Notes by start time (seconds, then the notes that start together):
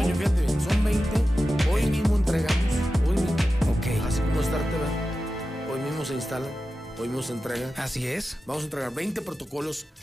Already playing: F3 A3 C4
0.03 F2, closed hi-hat, shaker
0.14 closed hi-hat, shaker
0.26 F3 A3 D4, kick, closed hi-hat, shaker
0.37 closed hi-hat, shaker
0.48 D2, closed hi-hat, shaker
0.59 closed hi-hat, shaker
0.71 kick, clap, closed hi-hat, shaker
0.82 closed hi-hat
0.92 D1, shaker
1.04 closed hi-hat, shaker
1.15 kick, closed hi-hat, shaker
1.27 closed hi-hat
1.38 D2, closed hi-hat, shaker
1.49 D2, closed hi-hat, shaker
1.60 kick, clap, closed hi-hat, shaker
1.71 closed hi-hat, shaker
1.82 D2, closed hi-hat, shaker
1.94 closed hi-hat, shaker
2.05 E3 G3 B3, kick, closed hi-hat, shaker
2.16 closed hi-hat, shaker
2.27 E2, closed hi-hat, shaker
2.38 closed hi-hat, shaker
2.50 kick, clap, closed hi-hat, shaker
2.60 closed hi-hat, shaker
2.72 E1, closed hi-hat, shaker
2.83 closed hi-hat, shaker
2.94 kick, closed hi-hat, shaker
3.06 closed hi-hat
3.17 E2, closed hi-hat, shaker
3.28 E2, closed hi-hat, shaker
3.39 kick, clap, closed hi-hat, shaker
3.50 closed hi-hat, shaker
3.61 A1 A2 E3 C4 A4 E5, kick, impact, shaker
3.73 shaker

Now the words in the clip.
Toño, fíjate bien, son 20. Hoy Eh. mismo entregamos, hoy mismo. Ok. Así como Star TV. Hoy mismo se instala, hoy mismo se entrega. Así es. Vamos a entregar 20 protocolos.